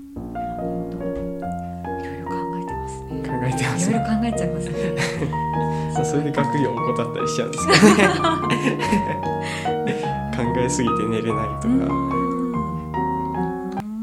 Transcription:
0.16 A#1
0.35 F5
0.58 F3 C#4 A#4 D#5
1.00 F3 C#4 A#4 C#5
1.42 F2 F5
1.85 F3 C#4 A#4 G#5
2.26 F3 C#4 A#4 A#5
2.68 C2 A5
3.10 D#3 C4 A4
3.29 A5
3.52 D#3 C4 A4 G5
3.93 C#2 F5
4.32 F3 A#3 A#4 D#5
4.74 F3 A#3 A#4 C#5
5.16 D#2
5.33 A#5
5.53 D#3 A#3 A#4 G#5
5.96 D#3 A#3 A#4 F#5
6.37 A#2 A#5
6.77 D#3 A#3 A#4 C#6
7.19 D#3 A#3 A#4 D#6
7.58 F2 D6
7.99 D3 G#3 F4
8.19 D6
8.42 D3 G#3 F4 C6
8.82 F#2 A#5
9.23 D#3 A#3 A#4 G#5
9.65 D#3 A#3 A#4 F#5
10.03 C#2 G#5
10.44 F3 A#3 A#4 A#5
10.87 F3 A#3 A#4 D#6
11.30 C#2 C#6
11.71 F3 A#3 A#4
11.89 C6
12.11 F3 A#3 A#4 C#6
12.54 D#2 C6
12.94 F#3 C4 F#4 A#5
13.34 F#3 C4 F#4 G#5
13.77 G5

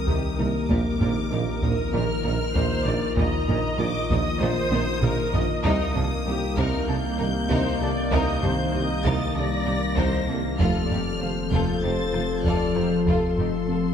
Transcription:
Already playing: C2 D#3 C4 G4 A#4 D#6
0.07 C2 C3 D#4 G4 A#4, taiko
0.38 C2 C3 A#3 D#4 A#4
0.68 A#1 A#2 D#3 A#3 D#4 F4 A#4 D6, taiko
1.00 A#1 A#2 D#4 A#4, taiko low
1.31 A#1 A#2 D#4 F4 A#4
1.62 A#1 A#2 A#3 D#4 A#4 D#6, taiko
1.92 A#1 A#2 D#4 F4 A#4 F6
2.23 A#1 A#2 D#4 F4 A#4
2.54 A#1 A#2 A#3 D#4 A#4 C5, taiko
2.85 A#1 A#2 D#4 A#4 D5
3.16 A#1 A#2 A#3 D#4 A#4 D#5 A#5, taiko
3.47 A#1 A#2 D#4 A#4 D#5, taiko low
3.78 A#1 A#2 D#4 F4 A#4 D6
4.09 A#1 A#2 A#3 D#4 A#4 D#6, taiko
4.40 A#1 A#2 D#4 F4 A#4 C5
4.71 A#1 A#2 D#4 A#4, taiko high
5.01 A#1 A#2 A#3 D#4 A#4, taiko low-mid
5.32 A#1 A#2 D#4 A#4 D#5, taiko low
5.64 C2 C3 D#3 A#3 C4 D#4 G4 A#4 D#5 D#6, taiko
5.95 C2 C3 D#3 A#3 D4 A4, taiko low
6.26 C2 C3 G3 D#4 G4 A#4
6.57 C2 C3 D#4 A#4 F6, taiko
6.87 C2 C3 G3 A#3 D4 A4 G6
7.18 C2 C3 G3 D#4 A#4
7.49 C2 C3 D#4 A#4 C5, taiko
7.80 C2 C3 A#3 D4 A4 D5
8.11 C2 C3 D#4 A#4 D#5 G6, taiko
8.41 C2 C3 D#3 D4 A4 C5, taiko low
8.72 C2 C3 G3 D#4 A#4 D#5
9.04 C2 C3 D#4 A#4 A6, taiko
9.34 C2 C3 G3 D4 A4 D5 A#6
9.65 C2 C3 G3 D#4 A#4
9.96 C2 C3 D#4 A#4 C5, taiko
10.27 C2 C3 A#3 D4 A4
10.58 F1 F2 F3 C4 F4 A4 F6, taiko
10.88 F1 F2 A3 D#4 G4 D5, taiko low
11.20 F1 F2 C4 F4 A4 C5
11.51 F1 F2 F3 A#3 F4 A4 G6, taiko
11.82 F1 F2 C4 D#4 G4 C5 A6
12.13 F1 F2 C4 F4 A4, taiko rim
12.43 F1 F2 F3 F4 A4 D5 F6, taiko
12.75 F1 F2 D#4 F4 G4 C5, taiko rim
13.06 F1 F2 F3 F4 A4 C6, taiko
13.37 F1 F2 A3 D#4 G4, taiko low
13.68 F1 F2 C4 F4 A4

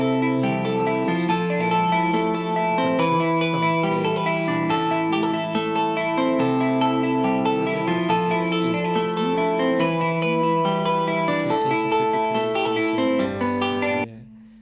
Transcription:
Already playing: C3 C4 E4
0.01 A4
0.22 E4
0.43 G3
0.65 A4
0.87 E4
1.08 F3
1.29 F3 A4
1.50 D4
1.60 E4
1.71 A4
1.92 E4
2.14 A3
2.35 A4
2.56 E4
2.78 C4
2.99 E3 B4
3.20 E4
3.41 B4
3.62 E4
3.83 G3
4.05 A4
4.16 B4
4.26 E4
4.48 D4
4.70 A2 A4
4.91 E4
5.13 G4
5.23 A4
5.34 E4
5.55 A3
5.76 A4
5.97 E4
6.18 C4
6.39 C3 A4
6.61 E4
6.81 A4
7.03 E4
7.24 G3
7.46 A4
7.67 E4
7.88 F3
8.09 F3 A4
8.31 E4
8.52 A4
8.74 D4
8.84 E4
8.96 A3
9.17 A4
9.38 E4
9.59 C4
9.80 E3 B4
10.01 E4
10.22 B4
10.43 E4
10.65 G3
10.86 B4
11.08 E4
11.28 D4
11.50 A2 A4
11.71 E4
11.92 A4
12.13 E4
12.35 A3
12.55 G4
12.65 A4
12.76 E4
12.98 C4
13.19 G2
13.41 B3
13.62 G4
13.82 D4

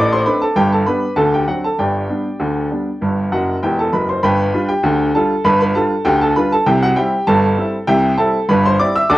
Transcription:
Already playing: A1 A2 D5 D6
0.12 C5 C6
0.26 A3 C4 D4 B4 B5
0.42 A4 A5
0.56 G1 G2 G4 G5
0.72 A4 A5
0.87 G3 B3 D4 B4 B5
1.16 D2 D3 A4 A5
1.34 G4 G5
1.47 F#3 C4 D4 F#4 F#5
1.64 A4 A5
1.78 G1 G2 G4 D5 G5
2.09 G3 B3 D4
2.40 D2 D3
2.71 G3 B3 D4
3.01 G1 G2
3.32 F#1 F#2 F#4 F#5
3.63 E1 E2 G4 G5
3.79 A4 A5
3.93 F#1 F#2 B4 B5
4.09 C5 C6
4.23 G1 G2 B4 G5 B5
4.53 G3 D4 F4
4.68 G4 G5
4.83 D2 D3
5.15 G3 D4 F4 A4 A5
5.44 G1 G2 B4 B5
5.61 B4 B5
5.75 G3 D4 F4 A4 A5
6.05 D2 D3 G4 G5
6.22 A4 A5
6.36 G3 D4 F4 B4 B5
6.52 A4 A5
6.66 C2 C3 G4 G5
6.82 F#4 F#5
6.96 G3 C4 E4 G4 G5
7.27 G1 G2 A4 A5
7.57 G3 C4 E4
7.87 C2 C3 G4 E5 G5
8.18 G3 C4 E4 A4 A5
8.49 G1 G2 B4 B5
8.65 C5 C6
8.79 G3 C4 E4 D5 D6
8.95 E5 E6
9.10 D2 D3 D5 A5 D6

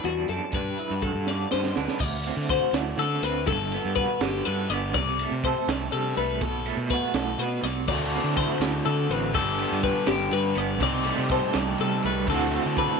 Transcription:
Already playing: E2 E3 D4 A4
0.03 E2 B2 G3 F#4, closed hi-hat
0.28 F#2 D4 A4, closed hi-hat
0.52 G2 B4, kick, closed hi-hat
0.77 E4, closed hi-hat
0.90 G2 F#4
1.02 D3 A4, kick, closed hi-hat
1.15 G2
1.27 D4 D5, snare
1.51 G2 D3 B3 C5, snare
1.64 snare
1.76 D2 D4 B4, snare
1.88 snare
1.99 D2 D5, kick, crash
2.24 C4, ride
2.37 D3
2.49 F#4 C5, kick, ride
2.73 D2 A2 D5, snare, ride
2.97 D3 A4, ride
3.22 D2 C4 B4, ride
3.46 G1 G2 A4, kick, ride
3.72 B3, ride
3.85 G2
3.96 F#4 B4, kick, ride
4.21 G1 D3 G4, snare, ride
4.45 G2 D3 B4, ride
4.70 G1 B3 D5, ride
4.94 C2 C3 D5, kick, ride
5.19 A3, ride
5.31 C3
5.44 A4 C5, kick, ride
5.68 C2 G2 D5, snare, ride
5.92 C3 G3 A4, ride
6.17 C2 A3 B4, ride
6.41 B1 B2 A4, kick, ride
6.66 A3, ride
6.77 B2
6.90 F#4 B4, kick, ride
7.14 B1 A2 A4, snare, ride
7.38 B2 B4, ride
7.63 C2 C3 D5, ride
7.87 D2 D3 A3 C4 F#4 A4 D5, kick, crash
8.12 C4, ride
8.24 D3
8.36 E4 C5, kick, ride
8.50 F#4
8.60 D2 A2 D5, snare, ride
8.85 D3 A4, ride
9.10 A1 C4 B4, ride
9.33 G1 G2 D3 G3 B3 D4 G4 A4, kick, ride
9.58 B3, ride
9.72 G2
9.83 B4, kick, ride
10.06 G1 D3 G4, snare, ride
10.31 G2 D3 B4, ride
10.55 G1 B3 D5, ride
10.80 C2 C3 G3 C4 D#4 G4 D5, kick, ride
11.04 A3, ride
11.18 C3
11.29 A4 C5, kick, ride
11.53 C2 G2 D5, snare, ride
11.78 C3 G3 A4, ride
12.03 C2 A3 B4, ride
12.27 D2 D3 A3 C4 F#4 A4, kick, ride
12.31 C4 E4 F#4
12.51 C4, ride
12.66 D3
12.77 A4 B4, kick, ride

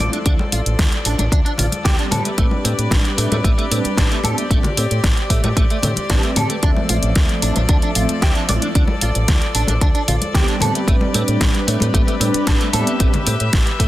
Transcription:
Already playing: F3 A4 D5
0.00 F3 A3 C4 E4, open hi-hat
0.13 D4, closed hi-hat
0.25 D2 F3 A3 C4 D4 E4, kick, closed hi-hat
0.39 high conga
0.52 A1 F4, open hi-hat
0.66 A1, closed hi-hat
0.79 D2, kick, snare, closed hi-hat, high conga
0.92 closed hi-hat
1.05 A1 D4, open hi-hat
1.19 A1 D4, closed hi-hat, high conga
1.32 D2 D4, kick, closed hi-hat
1.45 D4, closed hi-hat
1.58 A1 F4, open hi-hat, low conga
1.72 closed hi-hat, high conga
1.85 D2 G3 B3 C4 G4, kick, snare, closed hi-hat
1.99 D4, closed hi-hat
2.11 A2 G4 A4 B4, open hi-hat, high conga, low conga
2.25 A3, closed hi-hat
2.37 A1 G3 A3 C4 D4 B4, kick, closed hi-hat
2.51 high conga
2.65 A2 C4, open hi-hat
2.78 A2, closed hi-hat
2.90 A1, kick, snare, closed hi-hat, high conga
3.05 closed hi-hat
3.18 A2 A3, open hi-hat
3.31 A2 A3, closed hi-hat, high conga
3.44 A1 A3, kick, closed hi-hat
3.58 A3, closed hi-hat
3.70 A2 G3 C4 D4 B4, open hi-hat
3.84 muted fingered electric bass stroke, closed hi-hat, high conga
3.98 A1 D4, kick, snare, closed hi-hat
4.11 A3, closed hi-hat
4.23 A2 G3 B3 C4 D4 A4, open hi-hat, high conga
4.38 A3, closed hi-hat
4.50 A1 G3 A3 B3 C4 D4, kick, closed hi-hat
4.63 closed hi-hat, high conga, low conga
4.77 A2 C4, open hi-hat
4.91 A2, closed hi-hat
5.04 A1, kick, snare, closed hi-hat, high conga
5.17 closed hi-hat
5.30 A2 A3, kick, open hi-hat
5.43 A2 A3, closed hi-hat, high conga
5.57 A1 A3, kick, closed hi-hat
5.70 A3, closed hi-hat
5.82 A2 C4, open hi-hat, low conga
5.96 muted fingered electric bass stroke, closed hi-hat, high conga
6.09 A1 G3 C4 D4 G4 B4, kick, snare, closed hi-hat
6.23 A3, closed hi-hat
6.36 A2 A4, open hi-hat, high conga, low conga
6.50 A3, closed hi-hat
6.61 D2 F3 A3 C4 D4 A4 E5, kick, closed hi-hat
6.76 high conga
6.89 A1 F4, open hi-hat
7.02 A1, closed hi-hat
7.15 D2, kick, snare, closed hi-hat, high conga
7.29 closed hi-hat
7.42 A1 D4, open hi-hat
7.56 A1 D4, closed hi-hat, high conga
7.69 D2 D4, kick, closed hi-hat
7.82 D4, closed hi-hat
7.95 A1 F3 A3 C4 F4 E5, open hi-hat
8.09 closed hi-hat, high conga
8.22 D2 G4, kick, snare, closed hi-hat
8.35 D4, closed hi-hat
8.48 A1 F3 A3 C4 E4 D5, open hi-hat, high conga
8.62 D4, closed hi-hat
8.75 D2 F3 A3 C4 D4 E4, kick, closed hi-hat
8.88 high conga
9.01 A1 F4, open hi-hat
9.15 A1, closed hi-hat
9.28 D2, kick, snare, closed hi-hat, high conga
9.42 closed hi-hat
9.55 A1 D4, open hi-hat
9.67 A1 D4, closed hi-hat, high conga
9.81 D2 D4, kick, closed hi-hat
9.95 D4, closed hi-hat
10.08 A1 F4, open hi-hat, low conga
10.21 closed hi-hat, high conga
10.34 D2 G3 B3 C4 G4, kick, snare, closed hi-hat
10.48 D4, closed hi-hat
10.60 A2 G4 A4 B4, open hi-hat, high conga, low conga
10.75 A3, closed hi-hat
10.86 A1 G3 A3 C4 D4 B4, kick, closed hi-hat
11.01 high conga
11.14 A2 C4, open hi-hat
11.28 A2, closed hi-hat
11.40 A1, kick, snare, closed hi-hat, high conga
11.55 closed hi-hat
11.67 A2 A3, open hi-hat
11.80 A2 A3, closed hi-hat, high conga
11.94 A1 A3, kick, closed hi-hat
12.07 A3, closed hi-hat
12.20 A2 G3 C4 D4 B4, open hi-hat
12.34 muted fingered electric bass stroke, closed hi-hat, high conga
12.47 A1 D4, kick, snare, closed hi-hat
12.60 A3, closed hi-hat
12.73 A2 G3 B3 C4 D4 A4 E5, open hi-hat, high conga
12.87 A3, closed hi-hat
12.99 A1 G3 A3 B3 C4 D4, kick, closed hi-hat
13.13 closed hi-hat, high conga, low conga
13.27 A2 C4, open hi-hat
13.40 A2, closed hi-hat
13.53 A1, kick, snare, closed hi-hat, high conga
13.67 closed hi-hat
13.79 A2 A3, kick, open hi-hat

